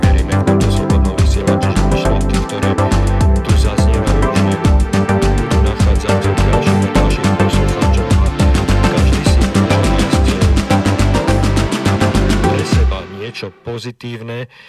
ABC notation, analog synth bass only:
X:1
M:4/4
L:1/16
Q:1/4=104
K:Aphr
V:1 name="Analog synth bass" clef=bass
G,,,2 G,, G,, G,,,2 G,,2 G,,,2 G,, G,, G,,,2 G,,,2- | G,,,2 G,, G,, G,,,2 G,,2 G,,,2 G,, G,, G,,,2 G,,2 | G,,,2 G,, G,, G,,,2 G,,2 G,,,2 G,, G,, G,,,2 G,,2 | G,,,2 G,, G,, G,,,2 G,,2 G,,,2 G,, G,, G,,,2 G,,2 |
G,,,2 G,, G,, G,,,2 G,,2 G,,,2 G,, G,, G,,,2 G,,,2- | G,,,2 G,, G,, G,,,2 G,,2 z8 |]